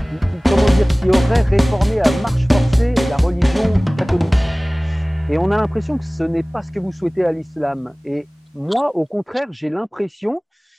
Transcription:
0.00 0.15 D#2 loud
0.22 0.30 F2 loud
0.45 0.53 D#2 loud
0.45 snare loud
0.56 0.64 C2 medium
0.56 snare loud
0.67 0.92 A#1 loud
0.67 kick loud
0.67 snare loud
0.67 closed hi-hat medium
0.89 kick loud
0.89 closed hi-hat medium
1.02 1.10 C2 loud
1.13 1.38 A#1 loud
1.13 snare loud
1.13 closed hi-hat medium
1.35 kick loud
1.35 closed hi-hat medium
1.47 1.55 G#1 medium
1.59 1.75 A#1 loud
1.59 kick loud
1.59 snare loud
1.59 closed hi-hat loud
1.81 1.98 A#1 medium
1.81 kick medium
1.81 snare soft
1.81 closed hi-hat medium
2.04 2.21 C2 medium
2.04 snare loud
2.04 closed hi-hat loud
2.27 2.43 B1 loud
2.27 closed hi-hat medium
2.50 2.66 A#1 loud
2.50 kick loud
2.50 snare loud
2.50 closed hi-hat medium
2.73 3.06 A#1 medium
2.73 kick medium
2.73 closed hi-hat medium
2.96 snare loud
2.96 closed hi-hat medium
3.19 3.43 C#2 medium
3.19 kick loud
3.19 closed hi-hat medium
3.42 kick medium
3.42 snare medium
3.55 snare medium
3.63 3.72 F2 medium
3.63 high tom medium
3.75 4.00 G#2 medium
3.75 high tom medium
3.87 mid tom medium
3.99 mid tom medium
4.09 4.25 E2 medium
4.09 floor tom loud
4.21 floor tom loud
4.32 8.67 D#2 loud
4.32 kick loud
4.32 crash medium

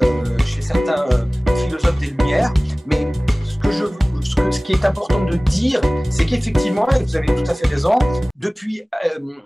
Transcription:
0.01 0.22 D2 medium
0.01 0.16 D4 medium
0.01 0.18 D4 medium
0.01 0.17 F#4 medium
0.01 0.19 F#4 medium
0.01 0.17 B4 loud
0.01 0.19 B4 medium
0.01 kick medium
0.01 cross-stick medium
0.01 closed hi-hat medium
0.01 low conga medium
0.25 0.38 B1 medium
0.25 closed hi-hat medium
0.39 0.72 G#1 medium
0.39 kick loud
0.39 cross-stick loud
0.39 closed hi-hat medium
0.61 closed hi-hat medium
0.74 0.89 D4 medium
0.74 0.91 D4 medium
0.74 0.89 F#4 medium
0.74 0.91 F#4 medium
0.74 0.89 B4 medium
0.74 0.92 B4 medium
0.74 kick medium
0.74 closed hi-hat medium
0.74 high conga medium
0.74 low conga medium
0.96 closed hi-hat soft
0.96 high conga medium
1.10 1.45 B1 medium
1.10 kick loud
1.10 closed hi-hat medium
1.10 low conga medium
1.33 closed hi-hat medium
1.46 1.67 B1 medium
1.46 1.61 D4 medium
1.46 1.63 D4 medium
1.46 1.61 F#4 medium
1.46 1.64 F#4 medium
1.46 1.61 B4 medium
1.46 1.64 B4 loud
1.46 kick medium
1.46 closed hi-hat medium
1.70 closed hi-hat medium
1.83 2.03 C#2 medium
1.83 kick loud
1.83 cross-stick loud
1.83 closed hi-hat medium
1.83 high conga soft
2.06 closed hi-hat medium
2.19 2.53 B1 medium
2.19 2.36 D4 medium
2.19 2.34 D4 medium
2.19 2.36 F#4 medium
2.19 2.34 F#4 medium
2.19 2.34 B4 medium
2.19 2.36 B4 loud
2.19 kick medium
2.19 closed hi-hat medium
2.40 muted clean electric guitar stroke soft
2.40 closed hi-hat soft
2.40 high conga medium
2.56 2.76 D2 loud
2.56 kick loud
2.56 closed hi-hat medium
2.56 low conga medium
2.77 closed hi-hat soft
2.91 3.12 D2 medium
2.91 3.08 D4 medium
2.91 3.06 D4 medium
2.91 3.08 F#4 medium
2.91 3.07 F#4 medium
2.91 3.09 B4 loud
2.91 3.07 B4 medium
2.91 kick medium
2.91 closed hi-hat medium
2.91 low conga medium
3.14 3.28 B1 medium
3.14 closed hi-hat medium
3.28 3.62 G#1 medium
3.28 kick loud
3.28 cross-stick loud
3.28 closed hi-hat medium
3.50 closed hi-hat medium
3.64 3.79 D4 medium
3.64 3.81 D4 medium
3.64 3.81 F#4 medium
3.64 3.79 F#4 medium
3.64 3.79 B4 medium
3.64 3.81 B4 medium
3.64 kick medium
3.64 open hi-hat medium
3.64 high conga medium
3.64 low conga medium
3.86 closed hi-hat medium
3.86 high conga medium
4.00 4.35 B1 loud
4.00 kick loud
4.00 closed hi-hat medium
4.00 low conga medium
4.22 closed hi-hat soft
4.37 4.57 B1 medium
4.37 4.54 D4 medium
4.37 4.52 D4 medium
4.37 4.54 F#4 medium
4.37 4.52 F#4 medium
4.37 4.54 B4 loud
4.37 4.52 B4 medium
4.37 kick medium
4.37 closed hi-hat medium
4.58 closed hi-hat medium
4.73 4.93 C#2 medium
4.73 kick loud
4.73 cross-stick loud
4.73 closed hi-hat medium
4.73 high conga soft
4.95 closed hi-hat medium
5.09 5.44 B1 medium
5.09 5.24 D4 medium
5.09 5.26 D4 medium
5.09 5.24 F#4 medium
5.09 5.27 F#4 medium
5.09 5.24 B4 medium
5.09 5.27 B4 medium
5.09 kick medium
5.09 closed hi-hat medium
5.31 muted clean electric guitar stroke soft
5.31 closed hi-hat soft
5.31 high conga medium
5.47 5.66 D2 loud
5.47 kick loud
5.47 closed hi-hat medium
5.47 low conga medium
5.69 closed hi-hat soft
5.82 6.02 D2 medium
5.82 5.99 D4 medium
5.82 5.97 D4 medium
5.82 5.99 F#4 medium
5.82 5.97 F#4 medium
5.82 5.99 B4 loud
5.82 5.97 B4 medium
5.82 kick medium
5.82 cross-stick medium
5.82 closed hi-hat medium
5.82 low conga medium
6.04 6.18 B1 medium
6.04 closed hi-hat medium
6.18 6.53 G#1 medium
6.18 kick loud
6.18 cross-stick loud
6.18 closed hi-hat medium
6.41 closed hi-hat medium
6.55 6.71 D4 medium
6.55 6.70 D4 medium
6.55 6.71 F#4 medium
6.55 6.70 F#4 medium
6.55 6.72 B4 medium
6.55 6.70 B4 medium
6.55 kick medium
6.55 open hi-hat medium
6.55 high conga medium
6.55 low conga medium
6.77 closed hi-hat soft
6.77 high conga medium
6.91 7.25 B1 loud
6.91 kick loud
6.91 closed hi-hat medium
6.91 low conga medium
7.13 closed hi-hat medium
7.27 7.48 B1 loud
7.27 7.44 D4 medium
7.27 7.42 D4 medium
7.27 7.44 F#4 medium
7.27 7.42 F#4 medium
7.27 7.45 B4 loud
7.27 7.43 B4 medium
7.27 kick medium
7.27 closed hi-hat medium
7.49 closed hi-hat medium
7.64 7.84 C#2 medium
7.64 kick loud
7.64 cross-stick loud
7.64 closed hi-hat medium
7.64 high conga soft
7.85 closed hi-hat medium
8.00 8.30 B1 medium
8.00 8.15 D4 medium
8.00 8.17 D4 medium
8.00 8.17 F#4 medium
8.00 8.15 F#4 medium
8.00 8.17 B4 medium
8.00 8.15 B4 medium
8.00 kick medium
8.00 closed hi-hat medium
8.22 muted clean electric guitar stroke soft
8.22 closed hi-hat soft
8.22 high conga medium

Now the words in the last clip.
chez certains philosophes des Lumières, mais ce que je ce, que, ce qui est important de dire, c'est qu'effectivement, et vous avez tout à fait raison, depuis, euh,